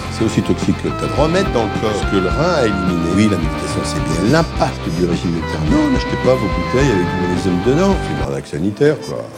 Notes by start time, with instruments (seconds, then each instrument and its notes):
0.04 fingered electric bass F1, overdriven electric guitar F3 C4 F4, open hi-hat
0.09 overdriven electric guitar A4
0.19 overdriven electric guitar C4 F4 A4
0.47 fingered electric bass F1
0.61 overdriven electric guitar F3 C4 F4 A4, snare, open hi-hat
0.75 overdriven electric guitar C4 F4 A4
0.88 fingered electric bass A1, transistor combo organ E4, muted overdriven electric guitar stroke
1.03 overdriven electric guitar C4 F4 A4
1.18 fingered electric bass F1, transistor combo organ E4, kick, open hi-hat
1.31 overdriven electric guitar C4 F4 A4
1.44 overdriven electric guitar F3 C4 F4 A4, transistor combo organ G4, kick
1.60 fingered electric bass F1
1.73 overdriven electric guitar F3 C4 F4 A4, snare, open hi-hat
1.88 overdriven electric guitar C4 F4 A4, snare
2.02 fingered electric bass C2, overdriven electric guitar F3 C4 F4 A4, transistor combo organ F4, kick
2.16 overdriven electric guitar C4 F4 A4
2.29 fingered electric bass D#2, overdriven electric guitar D#3 G3 A#3 D#4 G4, kick, open hi-hat
2.43 overdriven electric guitar A#3 D#4 G4
2.72 fingered electric bass D#2
2.86 overdriven electric guitar D#3 G3 A#3 D#4 G4, transistor combo organ D#4, snare, open hi-hat
3.00 overdriven electric guitar A#3 D#4 G4
3.13 fingered electric bass G2, muted overdriven electric guitar stroke
3.28 overdriven electric guitar A#3 D#4 G4
3.43 fingered electric bass D#2, transistor combo organ D4, kick, high tom
3.56 overdriven electric guitar A#3 D#4 G4
3.71 overdriven electric guitar G3 A#3 D#4 G4, mid tom
3.84 fingered electric bass D#2
3.97 fingered electric bass A#1, overdriven electric guitar D#3 G3 A#3 D#4 G4, kick
4.12 overdriven electric guitar A#3 D#4 G4, kick
4.26 fingered electric bass C2, overdriven electric guitar G3 A#3 D#4, snare
4.30 overdriven electric guitar G4
4.40 overdriven electric guitar A#3 D#4 G4, kick
4.54 fingered electric bass C2, overdriven electric guitar C3 G3 C4 E4 G4, kick, open hi-hat, crash
4.69 overdriven electric guitar C4 E4 G4
4.97 fingered electric bass C2
5.11 overdriven electric guitar C3 G3 C4 E4 G4, snare, open hi-hat
5.24 overdriven electric guitar C4 E4 G4
5.39 fingered electric bass E2, transistor combo organ B4, muted overdriven electric guitar stroke
5.53 overdriven electric guitar C4 E4 G4
5.67 fingered electric bass C2, transistor combo organ B4, kick, open hi-hat
5.80 overdriven electric guitar C4 E4 G4
5.95 overdriven electric guitar G3 C4 E4 G4, kick
6.09 fingered electric bass C2
6.22 overdriven electric guitar C3 G3 C4 E4 G4, transistor combo organ C5, snare, open hi-hat
6.37 overdriven electric guitar C4 E4 G4, snare
6.50 fingered electric bass E2, overdriven electric guitar G3 C4 E4 G4, kick
6.66 overdriven electric guitar C4 E4 G4, snare
6.79 fingered electric bass G1, overdriven electric guitar G2 D3 G3 B3 D4, transistor combo organ A4, kick, open hi-hat
6.83 overdriven electric guitar G4
6.93 overdriven electric guitar G3 B3 D4 G4
7.21 fingered electric bass G1
7.35 overdriven electric guitar G2 D3 G3 B3 D4 G4, transistor combo organ G4, snare, open hi-hat
7.49 overdriven electric guitar G3 B3 D4 G4
7.64 fingered electric bass B1, muted overdriven electric guitar stroke
7.77 overdriven electric guitar G3 B3 D4 G4
7.92 fingered electric bass G1, kick, open hi-hat
8.05 overdriven electric guitar G3 B3 D4 G4
8.20 overdriven electric guitar G3 B3, kick